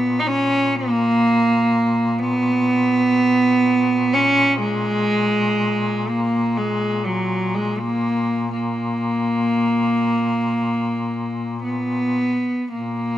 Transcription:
Already playing: duduk A#2, cello B3
0.19 cello D#4
0.27 cello C#4
0.75 cello A#3
2.19 cello B3
4.13 cello C#4
4.59 cello G#3
6.08 cello A#3
6.57 cello G#3
7.06 cello F#3
7.55 cello G#3
7.79 cello A#3
8.53 cello A#3
11.64 cello B3
12.71 duduk A#2, cello A#3

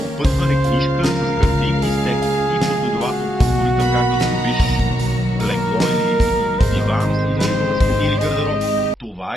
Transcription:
Already playing: fingered electric bass D#2, string section D#3 A#3 C#4 G4, grand piano A#3 C#4
0.24 fingered electric bass C#2, grand piano C#3, string section C#3 G#3 A#3 F5, flugelhorn C5, kick, hi-hat pedal, open hi-hat
0.64 grand piano F4, hi-hat pedal, open hi-hat
1.03 grand piano C#3, flugelhorn A#4, snare, hi-hat pedal, open hi-hat
1.42 fingered electric bass C#2, grand piano F4, kick, hi-hat pedal, open hi-hat
1.82 grand piano G#3, flugelhorn G#4, hi-hat pedal, open hi-hat
2.22 grand piano F5, hi-hat pedal, open hi-hat
2.61 grand piano G#3, snare, hi-hat pedal, open hi-hat
3.01 flugelhorn F#4, grand piano G#4, hi-hat pedal, open hi-hat
3.40 fingered electric bass B1, grand piano B2, string section B2 D#3 F#3 F#4, kick, hi-hat pedal, open hi-hat
3.79 grand piano A#3, violin section B5, hi-hat pedal, open hi-hat
4.19 grand piano D#4, violin section A#5, snare, hi-hat pedal, open hi-hat
4.60 fingered electric bass B1, grand piano A#3, kick, hi-hat pedal, open hi-hat
4.79 kick
4.99 grand piano F#3, hi-hat pedal, open hi-hat
5.39 grand piano A#3, flugelhorn A#4, hi-hat pedal, open hi-hat
5.48 flugelhorn B4
5.54 flugelhorn A#4
5.79 grand piano D#4, snare, hi-hat pedal, open hi-hat
6.20 grand piano A#3, kick, hi-hat pedal, open hi-hat
6.59 fingered electric bass G#1, string section G#3 C4 G4, grand piano G#3, flugelhorn C5, kick, hi-hat pedal, open hi-hat
7.00 grand piano D#4, hi-hat pedal, open hi-hat
7.39 grand piano G#3, flugelhorn C5, snare, hi-hat pedal, open hi-hat
7.80 fingered electric bass G#1, grand piano D#4, kick, hi-hat pedal, open hi-hat
8.19 grand piano G#3, flugelhorn D#5, hi-hat pedal, open hi-hat
8.60 grand piano D#4, hi-hat pedal, open hi-hat

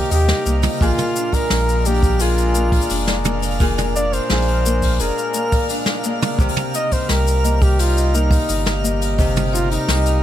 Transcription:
Already playing: harmonium C3 G3 D#4 A#4, harp C3 A#3 D#4 G4, flugelhorn G4, synth texture F5 F6
0.10 sub bass D#2, harp D#4, flugelhorn G4, kalimba D#5, open hi-hat, shaker
0.28 snare, open hi-hat, shaker
0.46 sub bass C2, harp A#3, shaker
0.63 kalimba D#5, mid tom, open hi-hat, shaker
0.81 sub bass A#1, harmonium A#2, harp A#2 G#4, flugelhorn F4, kick, open hi-hat, shaker
0.98 kalimba A#4, mid tom, open hi-hat, shaker
1.16 harp D4, shaker
1.31 harmonium G#3, flugelhorn A#4, kalimba D5, kick, open hi-hat, shaker
1.50 sub bass A#1, snare, open hi-hat, shaker
1.68 open hi-hat, shaker
1.73 open hi-hat
1.77 open hi-hat
1.81 open hi-hat
1.85 harp A#3, harmonium D4, flugelhorn G4, kalimba D5, open hi-hat, shaker
1.90 open hi-hat
1.94 open hi-hat
1.99 open hi-hat
2.03 kick, open hi-hat, shaker
2.20 flugelhorn F4, harp G#4, kalimba A#4, open hi-hat, shaker
2.38 shaker
2.55 harp A#3, kalimba D5, shaker
2.72 kick, open hi-hat
2.82 shaker
2.90 sub bass F1, harp D4, open hi-hat, shaker
3.07 kalimba D5, snare, open hi-hat, shaker
3.25 harp A#3, mid tom, shaker
3.42 kalimba A#4, open hi-hat, shaker
3.51 open hi-hat
3.60 harp A#2 G#4, kick, open hi-hat, shaker
3.68 open hi-hat
3.78 kalimba D5, mid tom, open hi-hat, shaker
3.96 harp D4, flugelhorn D5, shaker
4.13 flugelhorn C5, open hi-hat, shaker
4.30 sub bass A#1, harp G#4, kalimba D5, snare, open hi-hat, shaker
4.36 open hi-hat
4.42 open hi-hat
4.48 open hi-hat
4.66 harp A#3, kalimba A#4, shaker
4.82 kick, open hi-hat, shaker
5.00 sub bass F1, harp G#4, flugelhorn A#4, kalimba D5, open hi-hat, shaker
5.18 shaker
5.34 harp A#3, shaker
5.52 kalimba D5, kick, open hi-hat, shaker
5.69 harp D4, open hi-hat, shaker
5.86 kalimba A#4, snare, shaker
6.04 harp A#3, shaker
6.22 kalimba D5, mid tom, open hi-hat, shaker
6.39 sub bass C2, harmonium C3, harp C3 G4, kick, shaker
6.49 open hi-hat
6.57 mid tom, shaker
6.74 harp D#4, kalimba D#5, flugelhorn D#5, shaker
6.87 harmonium G3, open hi-hat
6.92 flugelhorn C5, kick, shaker
7.09 sub bass C2, harp G4, flugelhorn A#4, kalimba F5, snare, open hi-hat, shaker
7.26 open hi-hat, shaker
7.44 harp A#3, kalimba D#5, shaker
7.62 flugelhorn G4, kick, open hi-hat, shaker
7.79 harmonium D#4, flugelhorn F4, harp G4, open hi-hat, shaker
7.97 kalimba D#5, shaker
8.14 harp A#3, flugelhorn D#4, shaker
8.31 kalimba F5, kick, open hi-hat, shaker
8.49 sub bass G1, harp D#4, open hi-hat, shaker
8.66 kalimba D#5, snare, open hi-hat, shaker
8.84 harp A#3, shaker
9.02 open hi-hat, shaker
9.18 harp C3 G4, kalimba D#5, kick, open hi-hat, shaker
9.36 mid tom, open hi-hat, shaker
9.41 open hi-hat
9.45 open hi-hat
9.49 harp D#4, flugelhorn F4, kalimba F5, open hi-hat
9.54 open hi-hat, shaker
9.59 open hi-hat
9.63 open hi-hat
9.67 flugelhorn D#4, open hi-hat
9.71 open hi-hat, shaker
9.88 sub bass C2, harp G4, kalimba D#5, snare, open hi-hat, shaker
10.06 open hi-hat, shaker

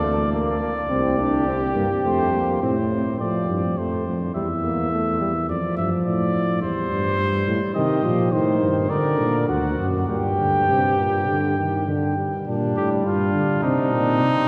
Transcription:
Already playing: bass trombone D2, flugelhorn A4, trumpet D5
0.03 trombone A3
0.32 trombone A#3, trumpet D5
0.61 trombone A#3
0.89 bass trombone C2, trombone C4, flugelhorn G4
1.18 trombone D4
1.47 trombone C4
1.76 bass trombone G2, trombone A#3
2.05 bass trombone F2, trombone A3, trumpet C5
2.34 trombone A#3
2.62 bass trombone A2, trombone C4, trumpet C5
2.92 trombone C4
3.20 bass trombone A2, trombone F3, trumpet D5
3.49 bass trombone G2
3.78 bass trombone F2, trombone A3, trumpet C5
4.07 trombone F3
4.35 bass trombone E2, trombone G3, trumpet E5
4.64 trombone A#3
4.92 trombone A3
5.21 trombone G3
5.49 bass trombone F2, trombone F3, trumpet D5
5.77 bass trombone G2, trumpet E5
6.06 bass trombone A2, trumpet D5
6.62 bass trombone E2, trombone G3, trumpet C5
6.91 bass trombone G2
7.19 bass trombone G2
7.47 bass trombone A2
7.75 bass trombone C3, trombone D#3, flugelhorn G4, trumpet D#5
8.04 bass trombone A#2, trombone F3
8.32 bass trombone A2, trombone D#3, trumpet C5, flugelhorn C5
8.61 bass trombone G2
8.90 bass trombone D3, trombone D3, flugelhorn A#4, trumpet D5
9.19 bass trombone A#2
9.48 bass trombone D2, flugelhorn F#4, trumpet F#5
9.78 bass trombone F#2
10.08 bass trombone G2, trombone A#2, flugelhorn G4, trumpet G5
10.39 trombone D3
10.69 trombone C3
10.99 trombone A#2
11.28 trombone D3
11.58 trombone D#3
11.88 trombone D3
12.18 trombone G3
12.47 bass trombone A#2, trombone G3, flugelhorn D4
12.76 bass trombone A2, trumpet G4
13.06 bass trombone G2, flugelhorn D4, trumpet F4
13.35 bass trombone D3
13.63 bass trombone C3, trombone C4, trumpet D#4
13.92 bass trombone A#2
14.21 bass trombone C3

